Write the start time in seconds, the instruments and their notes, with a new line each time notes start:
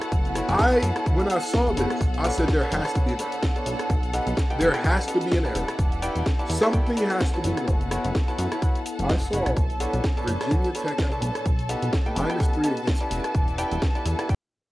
Already playing: ambient pad B3 E4 A4, grand piano E4 F#4 B4 C#5 A5, violin section A4 F#5
0.01 cross-stick, closed hi-hat, shaker
0.12 analog synth bass F#1, kick, closed hi-hat, shaker
0.25 closed hi-hat, shaker
0.35 grand piano E4 F#4 B4 C#5 F#5, ambient pad C#5, cross-stick, open hi-hat, shaker
0.49 analog synth bass F#1, closed hi-hat, shaker
0.59 kick, snare, closed hi-hat, shaker
0.72 grand piano E4 F#4 B4 C#5 A5, closed hi-hat, shaker
0.83 analog synth bass F#2, open hi-hat, shaker
0.96 grand piano E4 F#4 B4 C#5 A5, cross-stick, closed hi-hat, shaker
1.06 grand piano E4 F#4 B4 C#5 F#5, kick, closed hi-hat, shaker
1.20 closed hi-hat, shaker
1.30 open hi-hat, shaker
1.43 closed hi-hat, shaker
1.54 kick, snare, closed hi-hat, shaker
1.67 analog synth bass E1, closed hi-hat, shaker
1.77 analog synth bass F#1, grand piano E4 F#4 B4 C#5 F#5, open hi-hat, shaker
1.90 cross-stick, closed hi-hat, shaker
2.01 analog synth bass B1, kick, closed hi-hat, shaker
2.14 closed hi-hat, shaker
2.24 grand piano D4 A4 B4 C#5 F#5, open hi-hat, shaker
2.38 analog synth bass B1, closed hi-hat, shaker
2.48 kick, snare, closed hi-hat, shaker
2.61 grand piano D4 A4 B4 C#5 A5, closed hi-hat, shaker
2.72 analog synth bass F#1, open hi-hat, shaker
2.85 grand piano D4 A4 B4 C#5 A5, cross-stick, closed hi-hat, shaker
2.95 grand piano D4 A4 B4 C#5 F#5, kick, closed hi-hat, shaker
3.09 closed hi-hat, shaker
3.19 grand piano D4 A4 B4 C#5 B5, open hi-hat, shaker
3.32 closed hi-hat, shaker
3.43 kick, snare, closed hi-hat, shaker
3.56 grand piano D4 A4 B4 C#5 A5, closed hi-hat, shaker
3.66 analog synth bass B1, open hi-hat, shaker
3.79 cross-stick, closed hi-hat, shaker
3.90 analog synth bass B1, ambient pad C#4, kick, closed hi-hat, shaker
4.02 ambient pad F#5, closed hi-hat, shaker
4.13 grand piano D#4 G4 A4 B4 F#5, ambient pad D#5, open hi-hat, shaker
4.27 analog synth bass B1, closed hi-hat, shaker
4.37 kick, snare, closed hi-hat, shaker
4.50 grand piano D#4 G4 A4 B4 G5, closed hi-hat, shaker
4.61 analog synth bass F#1, open hi-hat, shaker
4.65 ambient pad B4
4.74 grand piano D#4 G4 A4 B4 G5, cross-stick, closed hi-hat, shaker
4.84 grand piano D#4 G4 A4 B4 F#5, kick, closed hi-hat, shaker
4.98 closed hi-hat, shaker
5.08 grand piano D#4 G4 A4 B4 A5, open hi-hat, shaker
5.21 closed hi-hat, shaker
5.31 kick, snare, closed hi-hat, shaker
5.45 grand piano E4 G4 B4 D5 A5, closed hi-hat, shaker
5.55 analog synth bass E1, ambient pad B3, open hi-hat, shaker
5.68 cross-stick, closed hi-hat, shaker
5.77 analog synth bass E1, ambient pad A4, kick, closed hi-hat, shaker
5.92 closed hi-hat, shaker
5.98 ambient pad E4 D5
6.02 grand piano E4 G4 B4 D5 G5, open hi-hat, shaker
6.16 analog synth bass E1, closed hi-hat, shaker
6.26 kick, snare, closed hi-hat, shaker
6.39 grand piano E4 G4 B4 D5 A5, closed hi-hat, shaker
6.50 analog synth bass E2, open hi-hat, shaker
6.63 grand piano E4 G4 B4 D5 A5, cross-stick, closed hi-hat, shaker
6.73 grand piano E4 G4 B4 D5 G5, kick, closed hi-hat, shaker
6.86 closed hi-hat, shaker
6.97 grand piano E4 G4 B4 D5 B5, open hi-hat, shaker
7.10 closed hi-hat, shaker
7.20 kick, snare, closed hi-hat, shaker
7.34 grand piano E4 F#4 B4 C#5 A5, closed hi-hat, shaker
7.44 analog synth bass F#1, open hi-hat, shaker
7.57 cross-stick, closed hi-hat, shaker
7.68 analog synth bass F#1, kick, closed hi-hat, shaker
7.81 closed hi-hat, shaker
7.91 grand piano E4 F#4 B4 C#5 F#5, cross-stick, open hi-hat, shaker
8.05 analog synth bass F#1, closed hi-hat, shaker
8.15 kick, snare, closed hi-hat, shaker
8.28 grand piano E4 F#4 B4 C#5 A5, closed hi-hat, shaker
8.38 analog synth bass F#2, ambient pad C#5, open hi-hat, shaker
8.52 grand piano E4 F#4 B4 C#5 A5, cross-stick, closed hi-hat, shaker
8.62 grand piano E4 F#4 B4 C#5 F#5, kick, closed hi-hat, shaker
8.75 closed hi-hat, shaker
8.86 open hi-hat, shaker
8.99 analog synth bass F#1, closed hi-hat, shaker
9.09 kick, snare, closed hi-hat, shaker
9.23 closed hi-hat, shaker
9.33 analog synth bass F#1, grand piano E4 F#4 B4 C#5 F#5, open hi-hat, shaker
9.46 analog synth bass B1, cross-stick, closed hi-hat, shaker
9.57 analog synth bass B1, violin section A4 A5, kick, closed hi-hat, shaker
9.70 closed hi-hat, shaker
9.80 grand piano D4 A4 B4 C#5 F#5, open hi-hat, shaker
9.93 analog synth bass B1, closed hi-hat, shaker
10.04 kick, snare, closed hi-hat, shaker
10.17 grand piano D4 A4 B4 C#5 A5, closed hi-hat, shaker
10.27 analog synth bass F#1, open hi-hat, shaker
10.41 grand piano D4 A4 B4 C#5 A5, cross-stick, closed hi-hat, shaker
10.51 grand piano D4 A4 B4 C#5 F#5, kick, closed hi-hat, shaker
10.64 closed hi-hat, shaker
10.75 grand piano D4 A4 B4 C#5 B5, open hi-hat, shaker
10.88 closed hi-hat, shaker
10.98 kick, snare, closed hi-hat, shaker
11.12 grand piano D4 A4 B4 C#5 A5, closed hi-hat, shaker
11.22 analog synth bass B1, open hi-hat, shaker
11.35 cross-stick, closed hi-hat, shaker
11.46 analog synth bass B1, ambient pad C#4, kick, closed hi-hat, shaker
11.52 ambient pad F#5
11.59 closed hi-hat, shaker
11.69 grand piano D#4 G4 A4 B4 F#5, open hi-hat, shaker
11.82 analog synth bass B1, closed hi-hat, shaker
11.93 kick, snare, closed hi-hat, shaker
12.06 grand piano D#4 G4 A4 B4 G5, closed hi-hat, shaker
12.16 analog synth bass F#1, open hi-hat, shaker
12.21 ambient pad B4
12.30 grand piano D#4 G4 A4 B4 G5, cross-stick, closed hi-hat, shaker
12.40 grand piano D#4 G4 A4 B4 F#5, kick, closed hi-hat, shaker
12.53 closed hi-hat, shaker
12.64 grand piano D#4 G4 A4 B4 A5, open hi-hat, shaker
12.77 closed hi-hat, shaker
12.87 kick, snare, closed hi-hat, shaker
13.01 grand piano E4 G4 B4 D5 A5, closed hi-hat, shaker
13.11 analog synth bass E1, ambient pad B3, open hi-hat, shaker
13.24 ambient pad E4, cross-stick, closed hi-hat, shaker
13.31 analog synth bass E1, ambient pad A4, kick, closed hi-hat
13.35 shaker
13.48 closed hi-hat, shaker
13.58 grand piano E4 G4 B4 D5 G5, open hi-hat, shaker
13.72 analog synth bass E1, closed hi-hat, shaker
13.82 kick, snare, closed hi-hat, shaker
13.95 grand piano E4 G4 B4 D5 A5, closed hi-hat, shaker
14.06 analog synth bass E2, open hi-hat, shaker
14.19 grand piano E4 G4 B4 D5 A5, cross-stick, closed hi-hat, shaker
14.29 grand piano E4 G4 B4 D5 G5, kick, closed hi-hat, shaker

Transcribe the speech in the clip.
I, when I saw this, I said there has to be an error. There has to be an error. Something has to be wrong. I saw Virginia Tech at home minus three against Pitt.